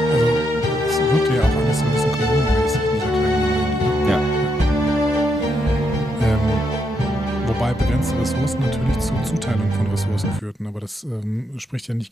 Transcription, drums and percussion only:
0.64 taiko mid
1.43 taiko
2.49 taiko
2.75 taiko mid
3.81 taiko mid
4.60 taiko
5.67 taiko
5.93 taiko mid
6.99 taiko mid
7.80 taiko
8.07 taiko rim
8.61 taiko rim
8.88 taiko
9.15 taiko mid
10.24 taiko high

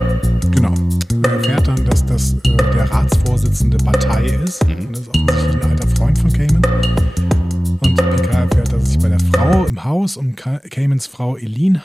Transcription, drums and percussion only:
0.09 cabasa
0.23 cabasa
0.42 closed hi-hat, cabasa
0.57 closed hi-hat, cabasa
0.76 closed hi-hat, cabasa
0.91 cabasa
1.10 closed hi-hat, cabasa
1.24 cross-stick, closed hi-hat, cabasa
1.44 closed hi-hat, cabasa, claves
1.58 kick, cabasa
1.77 closed hi-hat, cabasa
1.91 kick, closed hi-hat, cabasa
2.11 cabasa
2.26 cabasa
2.45 closed hi-hat, cabasa, claves
2.59 cross-stick, closed hi-hat, cabasa
2.79 cabasa
2.93 cabasa
3.12 kick, closed hi-hat, cabasa
3.26 closed hi-hat, cabasa
3.46 closed hi-hat, cabasa
3.60 cabasa
3.79 closed hi-hat, cabasa
3.94 cross-stick, closed hi-hat, cabasa
4.13 cross-stick, closed hi-hat, cabasa
4.28 cabasa
4.47 closed hi-hat, cabasa
4.61 kick, closed hi-hat, cabasa
4.81 cabasa
4.95 cabasa
5.14 closed hi-hat, cabasa, claves
5.28 cross-stick, closed hi-hat, cabasa
5.48 cabasa
5.62 cabasa
5.82 closed hi-hat, cabasa
5.96 closed hi-hat, cabasa
6.16 closed hi-hat, cabasa
6.30 cabasa
6.49 closed hi-hat, cabasa
6.64 cross-stick, closed hi-hat, cabasa
6.83 closed hi-hat, cabasa, claves
6.97 kick, cabasa
7.17 closed hi-hat, cabasa
7.31 kick, closed hi-hat, cabasa
7.51 closed hi-hat, cabasa
7.65 cabasa
7.84 closed hi-hat, cabasa, claves
7.98 cross-stick, closed hi-hat, cabasa
8.18 closed hi-hat, cabasa
8.32 cabasa
8.52 kick, closed hi-hat, cabasa
8.66 closed hi-hat, cabasa
8.86 closed hi-hat, cabasa
9.00 cabasa
9.19 closed hi-hat, cabasa
9.34 cross-stick, closed hi-hat, cabasa
9.53 kick, cross-stick, closed hi-hat, cabasa

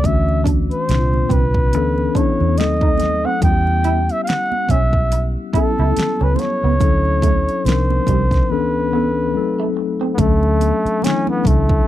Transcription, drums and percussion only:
0.04 kick, closed hi-hat, muted conga, low conga
0.29 muted conga
0.46 kick, closed hi-hat, high conga
0.71 closed hi-hat
0.89 snare, closed hi-hat
1.14 muted conga, high conga
1.29 kick, closed hi-hat, low conga
1.54 kick
1.73 closed hi-hat, muted conga
1.98 muted conga
2.15 kick, closed hi-hat
2.40 high conga
2.58 snare, closed hi-hat, muted conga, high conga
2.81 kick, muted conga
2.98 closed hi-hat, high conga, low conga
3.02 snare
3.42 kick, closed hi-hat, muted conga, low conga
3.67 muted conga
3.84 closed hi-hat, high conga
4.09 closed hi-hat
4.27 snare, closed hi-hat, muted conga
4.52 muted conga, high conga
4.69 kick, closed hi-hat, low conga
4.93 kick
5.12 closed hi-hat
5.53 kick, closed hi-hat
5.79 high conga
5.97 snare, closed hi-hat, muted conga, high conga
6.21 muted conga
6.36 closed hi-hat, high conga, low conga
6.42 snare
6.80 kick, closed hi-hat, muted conga, low conga
7.05 muted conga
7.22 kick, closed hi-hat, high conga
7.49 closed hi-hat
7.65 snare, closed hi-hat, muted conga, high conga
7.90 muted conga, high conga
8.06 kick, closed hi-hat, low conga
8.31 kick, snare, closed hi-hat
10.18 kick, closed hi-hat, muted conga, low conga
10.43 muted conga
10.60 closed hi-hat, high conga
10.86 closed hi-hat
11.02 closed hi-hat, muted conga, high conga
11.07 snare
11.27 muted conga, high conga
11.44 kick, closed hi-hat, low conga
11.69 kick

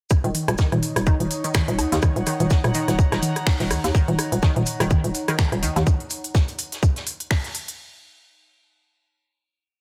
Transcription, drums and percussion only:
0.10 kick, cross-stick, shaker
0.24 closed hi-hat
0.35 open hi-hat, high tom, shaker
0.48 cross-stick, closed hi-hat, high woodblock
0.58 kick, snare, shaker
0.72 cross-stick, closed hi-hat, mid tom, high tom
0.83 open hi-hat, shaker
0.96 cross-stick, closed hi-hat
1.06 kick, shaker
1.20 closed hi-hat, high tom
1.31 open hi-hat, shaker
1.44 closed hi-hat
1.54 finger snap, kick, cross-stick, snare, high tom, shaker
1.68 closed hi-hat
1.79 cross-stick, open hi-hat, high woodblock, shaker
1.92 snare, closed hi-hat
2.02 kick, cross-stick, high tom, shaker
2.16 closed hi-hat
2.26 cross-stick, open hi-hat, shaker
2.40 closed hi-hat, high tom
2.50 kick, snare, shaker
2.64 cross-stick, closed hi-hat, mid tom
2.74 open hi-hat, shaker
2.88 cross-stick, snare, closed hi-hat, high tom
2.99 kick, shaker
3.12 cross-stick, snare, closed hi-hat, high woodblock
3.22 open hi-hat, high tom, shaker
3.36 cross-stick, closed hi-hat
3.46 finger snap, kick, snare, open hi-hat
3.60 snare, closed hi-hat
3.71 cross-stick, open hi-hat, high tom, shaker
3.84 snare, closed hi-hat
3.95 kick, cross-stick, shaker
4.08 closed hi-hat, high tom
4.19 cross-stick, open hi-hat, shaker
4.32 closed hi-hat
4.42 kick, cross-stick, snare, high woodblock, shaker
4.56 closed hi-hat, mid tom, high tom
4.66 open hi-hat, shaker
4.80 cross-stick, closed hi-hat
4.90 kick, high tom, shaker
5.04 closed hi-hat
5.15 open hi-hat, shaker
5.28 cross-stick, closed hi-hat
5.38 finger snap, kick, snare, high tom, shaker
5.52 cross-stick, closed hi-hat
5.63 open hi-hat, shaker
5.76 snare, closed hi-hat, high tom, high woodblock
5.87 kick, shaker
6.00 closed hi-hat
6.10 open hi-hat, shaker
6.24 closed hi-hat
6.35 kick, snare, shaker
6.48 closed hi-hat
6.59 open hi-hat, shaker
6.72 snare, closed hi-hat
6.83 kick, shaker
6.96 snare, closed hi-hat
7.07 open hi-hat, shaker
7.20 closed hi-hat
7.30 finger snap, kick, snare, open hi-hat
7.44 snare, closed hi-hat
7.55 open hi-hat, shaker
7.68 closed hi-hat

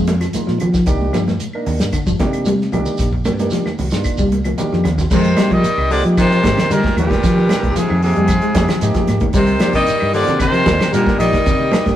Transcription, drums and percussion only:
0.07 snare, closed hi-hat, high conga
0.21 snare, closed hi-hat, claves, shekere
0.33 closed hi-hat, high conga, shekere
0.48 snare
0.60 closed hi-hat, low conga, claves, shekere
0.74 kick, snare, shekere
0.86 kick, closed hi-hat, shekere
1.01 high conga
1.13 snare, closed hi-hat, high conga, claves, shekere
1.28 snare, high conga, shekere
1.40 closed hi-hat, shekere
1.53 claves
1.66 open hi-hat, low conga, shekere
1.79 snare, closed hi-hat, shekere
1.92 kick, closed hi-hat, claves, shekere
2.06 kick, shekere
2.19 kick, snare, closed hi-hat, high conga
2.33 closed hi-hat, claves, shekere
2.45 closed hi-hat, high conga, shekere
2.62 snare
2.72 closed hi-hat, high conga, low conga, claves, shekere
2.86 shekere
2.97 kick, snare, closed hi-hat, shekere
3.13 kick
3.25 closed hi-hat, high conga, claves, shekere
3.39 snare, closed hi-hat, high conga, shekere
3.50 snare, closed hi-hat, shekere
3.66 snare, high conga, claves
3.78 open hi-hat, low conga, shekere
3.91 snare, closed hi-hat, shekere
4.04 kick, closed hi-hat, claves, shekere
4.17 kick, shekere
4.32 closed hi-hat, high conga
4.44 closed hi-hat, high conga, claves, shekere
4.58 closed hi-hat, low conga, shekere
4.73 snare, low conga
4.84 snare, closed hi-hat, low conga, claves, shekere
4.98 kick, snare, low conga, shekere
5.11 kick, snare, crash, low conga, shekere
5.25 closed hi-hat
5.37 snare, closed hi-hat, high conga, claves, shekere
5.51 kick, closed hi-hat
5.64 closed hi-hat, shekere
5.78 claves
5.91 open hi-hat, shekere
6.05 closed hi-hat
6.17 kick, closed hi-hat, claves, shekere
6.32 closed hi-hat
6.44 kick, snare, closed hi-hat, high conga, shekere
6.57 snare, closed hi-hat, low conga, claves
6.71 closed hi-hat, shekere
6.83 kick, snare, high conga
6.97 closed hi-hat, high conga, claves, shekere
7.10 kick, snare, closed hi-hat, high conga
7.23 kick, snare, closed hi-hat, low conga, shekere
7.49 snare, closed hi-hat, high conga, claves, shekere
7.63 kick, closed hi-hat
7.76 closed hi-hat, shekere
7.90 claves
8.02 open hi-hat, shekere
8.16 closed hi-hat
8.28 kick, closed hi-hat, claves, shekere
8.42 closed hi-hat
8.55 kick, snare, closed hi-hat, high conga, shekere
8.68 snare, closed hi-hat, low conga, claves
8.81 closed hi-hat, shekere
8.94 kick, snare, closed hi-hat, high conga
9.07 snare, closed hi-hat, high conga, claves, shekere
9.20 kick, closed hi-hat, high conga
9.33 kick, closed hi-hat, low conga, shekere
9.47 closed hi-hat
9.60 snare, closed hi-hat, high conga, claves, shekere
9.73 kick, snare, closed hi-hat
9.87 closed hi-hat, shekere
10.00 claves
10.13 open hi-hat, shekere
10.27 snare, closed hi-hat, low conga
10.39 kick, snare, closed hi-hat, claves, shekere
10.53 closed hi-hat
10.66 kick, snare, closed hi-hat, high conga, shekere
10.80 snare, closed hi-hat, low conga, claves
10.93 closed hi-hat, shekere
11.06 kick, snare, high conga
11.19 closed hi-hat, claves, shekere
11.33 kick, snare, closed hi-hat, high conga
11.46 kick, closed hi-hat, low conga, shekere
11.72 snare, closed hi-hat, high conga, claves, shekere
11.86 kick, snare, closed hi-hat, high conga

